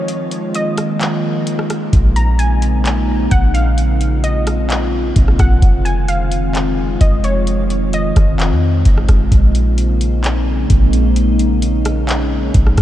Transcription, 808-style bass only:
1.93 3.28 A#1 loud
3.32 5.12 A#1 loud
5.16 5.38 A#1 loud
5.39 5.62 A#1 loud
5.62 6.97 F1 loud
7.01 8.12 F1 loud
8.16 8.52 F1 loud
8.51 8.84 F2 medium
8.86 9.08 F1 loud
9.09 9.31 F1 loud
9.32 10.66 A#1 loud
10.70 12.51 A#1 loud
12.55 12.77 A#1 loud
12.78 12.81 A#1 loud

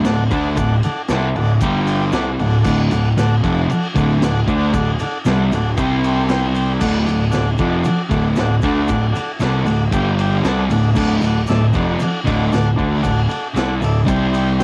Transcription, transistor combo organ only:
0.05 0.24 A4 loud
0.05 0.24 D5 loud
0.05 0.24 F#5 loud
0.31 0.50 A4 medium
0.31 0.50 D5 medium
0.31 0.50 F#5 loud
0.56 0.75 A4 loud
0.56 0.76 D5 loud
0.56 0.76 F#5 loud
0.84 1.02 A4 medium
0.84 1.03 D5 medium
0.84 1.02 F#5 medium
1.09 1.28 A4 loud
1.09 1.28 D5 loud
1.09 1.29 F#5 loud
1.35 1.54 A4 medium
1.35 1.54 D5 medium
1.35 1.54 F#5 loud
1.62 1.80 G4 medium
1.62 1.80 D5 medium
1.62 1.80 G5 medium
1.86 2.05 G4 medium
1.86 2.06 D5 medium
1.86 2.06 G5 medium
2.12 2.31 A4 loud
2.12 2.32 D5 loud
2.12 2.32 F#5 loud
2.39 2.58 A4 medium
2.39 2.58 D5 medium
2.39 2.58 F#5 medium
2.61 2.82 A4 loud
2.61 2.83 D5 loud
2.61 2.83 F#5 loud
2.90 3.09 A4 medium
2.90 3.09 D5 medium
2.90 3.10 F#5 medium
3.18 3.36 A4 loud
3.18 3.36 D5 loud
3.18 3.36 F#5 loud
3.43 3.61 A4 medium
3.43 3.61 D5 medium
3.43 3.62 F#5 medium
3.69 3.87 A4 medium
3.69 3.88 D5 medium
3.69 3.88 F#5 loud
3.96 4.14 A4 medium
3.96 4.14 D5 medium
3.96 4.15 F#5 medium
4.24 4.41 A4 loud
4.24 4.41 D5 loud
4.24 4.41 F#5 loud
4.49 4.66 A4 loud
4.49 4.66 D5 medium
4.49 4.67 F#5 loud
4.73 4.91 A4 loud
4.73 4.92 D5 loud
4.73 4.92 F#5 loud
5.01 5.18 A4 medium
5.01 5.18 D5 medium
5.01 5.19 F#5 loud
5.27 5.44 A4 loud
5.27 5.44 D5 medium
5.27 5.45 F#5 loud
5.54 5.71 A4 medium
5.54 5.71 D5 medium
5.54 5.71 F#5 medium
5.79 5.96 G4 medium
5.79 5.97 C5 medium
5.79 5.96 G5 loud
6.07 6.23 G4 medium
6.07 6.23 C5 medium
6.07 6.24 G5 medium
6.30 6.48 G4 loud
6.30 6.48 C5 loud
6.30 6.48 G5 loud
6.54 6.73 G4 medium
6.54 6.73 C5 medium
6.54 6.73 G5 medium
6.80 6.99 A4 loud
6.80 6.99 D5 loud
6.80 6.99 F#5 loud
7.06 7.25 A4 medium
7.06 7.25 D5 medium
7.06 7.25 F#5 medium
7.31 7.50 A4 loud
7.31 7.50 D5 loud
7.31 7.50 F#5 loud
7.59 7.77 A4 medium
7.59 7.77 D5 medium
7.59 7.78 F#5 loud
7.82 8.02 A4 medium
7.82 8.03 D5 medium
7.82 8.02 F#5 medium
8.10 8.29 A4 medium
8.10 8.29 D5 medium
8.10 8.29 F#5 loud
8.38 8.56 A4 loud
8.38 8.56 D5 loud
8.38 8.57 F#5 loud
8.62 8.81 A4 medium
8.62 8.82 D5 medium
8.62 8.82 F#5 loud
8.87 9.06 A4 loud
8.87 9.07 D5 loud
8.87 9.07 F#5 loud
9.12 9.32 A4 medium
9.12 9.32 D5 medium
9.12 9.32 F#5 medium
9.42 9.60 A4 loud
9.42 9.60 D5 loud
9.42 9.60 F#5 loud
9.65 9.84 A4 medium
9.65 9.84 D5 medium
9.65 9.84 F#5 medium
9.92 10.11 G4 medium
9.92 10.11 D5 medium
9.92 10.12 G5 loud
10.20 10.38 G4 medium
10.20 10.38 D5 medium
10.20 10.38 G5 loud
10.46 10.64 A4 loud
10.46 10.64 D5 loud
10.46 10.65 F#5 loud
10.72 10.90 A4 medium
10.72 10.90 D5 medium
10.72 10.90 F#5 loud
10.97 11.15 A4 loud
10.97 11.15 D5 loud
10.97 11.16 F#5 loud
11.24 11.42 A4 medium
11.24 11.43 D5 medium
11.24 11.43 F#5 loud
11.48 11.67 A4 loud
11.48 11.66 D5 loud
11.48 11.67 E5 loud
11.75 11.93 A4 medium
11.75 11.93 D5 medium
11.75 11.94 F#5 medium
12.03 12.20 A4 medium
12.03 12.20 D5 medium
12.03 12.20 F#5 loud
12.27 12.45 A4 medium
12.27 12.45 D5 medium
12.27 12.46 F#5 medium
12.52 12.71 A4 loud
12.52 12.71 D5 loud
12.52 12.72 F#5 loud
12.76 12.96 A4 medium
12.76 12.95 D5 medium
12.76 12.97 F#5 loud
13.02 13.22 A4 loud
13.02 13.22 D5 loud
13.02 13.22 F#5 loud
13.28 13.48 A4 medium
13.28 13.48 D5 medium
13.28 13.48 F#5 medium
13.57 13.75 A4 loud
13.57 13.75 D5 loud
13.57 13.76 F#5 loud
13.83 14.01 A4 medium
13.83 14.02 D5 medium
13.83 14.02 E5 loud
14.08 14.27 G4 medium
14.08 14.27 C5 medium
14.08 14.27 G5 loud
14.31 14.51 G4 medium
14.31 14.52 C5 medium
14.31 14.52 G5 medium
14.59 14.64 G4 loud
14.59 14.64 C5 loud
14.59 14.64 G5 loud

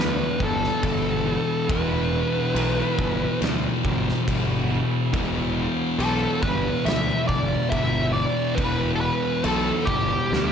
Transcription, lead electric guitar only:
0.00 0.43 B4 medium
0.42 1.71 A4 medium
1.71 3.39 B4 medium
6.00 6.42 A4 loud
6.43 6.83 B4 medium
6.85 7.27 E5 medium
7.28 7.70 D5 loud
7.70 8.12 E5 medium
8.13 8.59 D5 medium
8.55 8.90 B4 medium
8.96 9.01 A4 medium
9.01 9.45 B4 medium
9.45 9.89 A4 medium
9.85 10.52 G4 medium

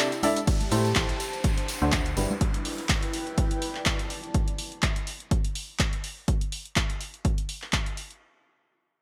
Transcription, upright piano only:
0.23 0.36 D4 loud
0.23 0.36 E4 medium
0.23 0.36 A4 medium
0.23 0.36 E5 loud
0.72 0.84 A3 medium
0.72 0.84 E4 medium
0.72 0.84 G4 medium
0.72 0.84 A4 medium
0.72 0.84 C5 medium
0.96 1.15 E4 medium
0.96 1.15 G4 medium
0.96 1.15 A4 medium
0.96 1.15 C5 medium
1.82 2.14 D3 medium
1.82 2.14 D4 medium
1.82 2.14 F#4 medium
1.82 2.14 A4 medium
1.82 2.14 C5 medium
2.17 2.30 G3 medium
2.17 2.30 D4 medium
2.17 2.30 E4 medium
2.17 2.30 G4 medium
2.17 2.30 B4 medium

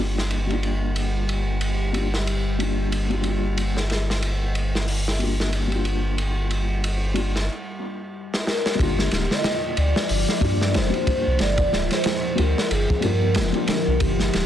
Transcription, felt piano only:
0.00 0.45 G3 medium
0.00 0.45 A#3 medium
0.00 0.46 D4 medium
0.00 0.46 F4 medium
0.46 1.89 G3 medium
0.46 1.90 A#3 medium
0.51 1.92 D4 medium
0.51 1.93 F4 medium
1.93 2.04 G3 medium
1.93 2.05 A#3 medium
1.93 2.06 D4 medium
1.93 2.06 F4 medium
2.58 3.06 G3 medium
2.58 3.06 A#3 medium
2.58 3.07 D4 medium
2.58 3.08 F4 medium
3.10 3.20 G3 medium
3.10 3.21 A#3 medium
3.10 3.22 D4 medium
3.10 3.23 F4 loud
3.22 5.16 G3 medium
3.22 5.17 A#3 medium
3.27 5.18 D4 medium
3.27 5.19 F4 medium
5.19 5.66 G3 medium
5.19 5.67 A#3 medium
5.19 5.68 D4 medium
5.19 5.68 F4 medium
5.67 7.10 G3 medium
5.67 7.12 A#3 medium
5.73 7.13 D4 medium
5.73 7.14 F4 medium
7.14 7.26 G3 medium
7.14 7.26 A#3 medium
7.14 7.27 D4 medium
7.14 7.27 F4 medium
8.75 9.75 G3 medium
8.75 9.76 A#3 medium
8.79 9.77 D3 medium
8.79 9.78 F4 loud
10.40 10.88 G3 medium
10.40 10.89 A#3 medium
10.40 10.89 D4 medium
10.40 10.90 F4 medium
10.90 12.32 G3 medium
10.90 12.33 A#3 medium
10.94 12.35 D4 medium
10.94 12.36 F4 medium
12.35 12.47 G3 medium
12.35 12.48 A#3 medium
12.35 12.49 D4 medium
12.35 12.49 F4 medium
13.00 13.49 G3 medium
13.00 13.49 A#3 medium
13.00 13.50 D4 medium
13.04 13.51 F4 medium
13.52 13.63 G3 loud
13.52 13.64 A#3 medium
13.52 13.65 D4 medium
13.52 13.66 F4 loud
13.64 14.46 G3 medium
13.69 14.46 D3 medium
13.69 14.46 F4 medium

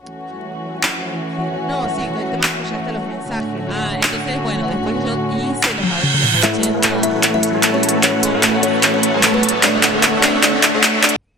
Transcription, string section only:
0.03 3.20 E3 medium
0.03 6.39 A3 medium
0.03 3.20 C#4 medium
0.03 3.20 F#4 medium
3.23 6.40 A2 medium
3.23 6.40 D3 medium
3.23 6.40 C#4 medium
3.23 6.40 F#4 medium
6.43 9.60 E3 medium
6.43 11.16 A3 medium
6.43 11.16 C#4 medium
6.43 11.16 F#4 medium
9.63 11.16 A2 medium
9.63 11.16 D3 medium

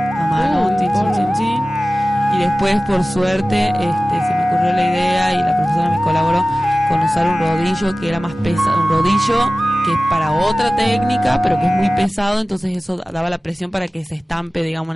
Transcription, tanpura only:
0.00 0.29 C#2 medium
0.00 0.91 G#2 soft
0.00 1.56 C#3 medium
0.29 2.77 C#2 medium
0.92 3.41 G#2 medium
1.56 2.15 C#3 medium
2.15 4.01 C#3 soft
2.78 5.26 C#2 medium
3.41 5.87 G#2 soft
4.01 4.63 C#3 medium
4.63 6.50 C#3 medium
5.26 7.73 C#2 medium
5.88 8.37 G#2 medium
6.50 7.12 C#3 medium
7.12 8.96 C#3 medium
7.74 10.22 C#2 medium
8.37 10.84 G#2 medium
8.96 9.59 C#3 medium
9.59 11.47 C#3 medium
10.22 12.06 C#2 medium
10.84 12.06 G#2 medium
11.47 12.06 C#3 medium

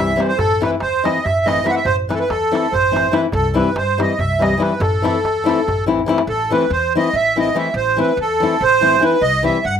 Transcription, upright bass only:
0.00 0.14 C2 medium
0.38 0.64 A1 medium
0.82 1.08 E2 medium
1.25 1.61 A1 medium
1.85 2.11 A1 medium
2.30 2.56 E2 medium
2.72 3.08 A1 medium
3.33 3.59 C2 loud
3.76 4.02 G2 medium
4.19 4.55 C2 medium
4.80 5.06 A1 medium
5.24 5.50 E2 medium
5.68 6.04 A1 medium
6.27 6.53 A1 medium
6.70 6.96 E2 medium
7.13 7.50 A1 medium
7.74 8.00 A1 medium
8.17 8.43 E2 medium
8.61 8.97 A1 medium
9.21 9.47 C2 medium
9.65 9.80 G2 medium

